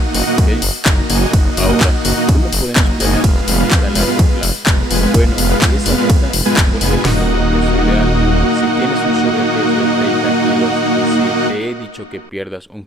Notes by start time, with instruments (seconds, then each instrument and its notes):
Already playing: supersaw synth A#3 D#4 F#4 D#5 F#5
0.14 detuned saw bass F#1, open hi-hat
0.26 supersaw synth A#3 D#4 F#4 D#5 F#5
0.38 detuned saw bass F#2, kick, ride
0.62 detuned saw bass F#1, open hi-hat
0.86 detuned saw bass F#1, supersaw synth A#3 D#4 F#4 D#5 A#5, kick, clap, ride
1.10 detuned saw bass F#1, supersaw synth A#3 D#4 F#4 D#5 G#5, open hi-hat
1.21 supersaw synth A#3 D#4 F#4 D#5 G#5
1.33 detuned saw bass F#1, supersaw synth A#3 D#4 F#4 D#5 F#5, kick, ride
1.57 detuned saw bass F#1, open hi-hat
1.69 supersaw synth A#3 D#4 F#4 D#5 F#5
1.81 detuned saw bass F#2, kick, clap, ride
2.05 detuned saw bass F#1, open hi-hat
2.17 supersaw synth A#3 D#4 F#4 D#5 F#5
2.29 detuned saw bass F#2, kick, ride
2.52 detuned saw bass F#1, open hi-hat
2.76 detuned saw bass F#1, supersaw synth A#3 D#4 F#4 D#5 A#5, kick, clap, ride
3.00 detuned saw bass F#1, supersaw synth A#3 D#4 F#4 D#5 G#5, open hi-hat
3.12 supersaw synth A#3 D#4 F#4 D#5 G#5
3.24 detuned saw bass F1, supersaw synth G#3 B3 F4 B4, kick, ride
3.48 detuned saw bass F1, open hi-hat
3.60 supersaw synth G#3 B3 F4 B4 F5
3.71 detuned saw bass F2, kick, clap, ride
3.95 detuned saw bass F1, open hi-hat
4.07 supersaw synth G#3 B3 F4 B4 F5
4.19 detuned saw bass F2, kick, ride
4.43 detuned saw bass F1, open hi-hat
4.67 detuned saw bass F1, supersaw synth G#3 B3 F4 B4 A#5, kick, clap, ride
4.91 detuned saw bass F1, supersaw synth G#3 B3 F4 B4 G#5, open hi-hat
5.02 supersaw synth G#3 B3 F4 B4 G#5
5.14 detuned saw bass F1, supersaw synth G#3 B3 F4 B4, kick, ride
5.38 detuned saw bass F1, open hi-hat
5.50 supersaw synth G#3 B3 F4 B4 F5
5.62 detuned saw bass F2, kick, clap, ride
5.86 detuned saw bass F1, open hi-hat
5.98 supersaw synth G#3 B3 F4 B4 F5
6.10 detuned saw bass F2, kick, ride
6.33 detuned saw bass F1, open hi-hat
6.45 supersaw synth G#3 B3 F4 B4 G#5
6.57 detuned saw bass F1, kick, clap, ride
6.81 detuned saw bass F1, supersaw synth G#3 B3 F4 B4 G#5, open hi-hat
7.05 detuned saw bass D#1, supersaw synth A#3 D#4 F#4 D#5 F#5, snare, floor tom, open hi-hat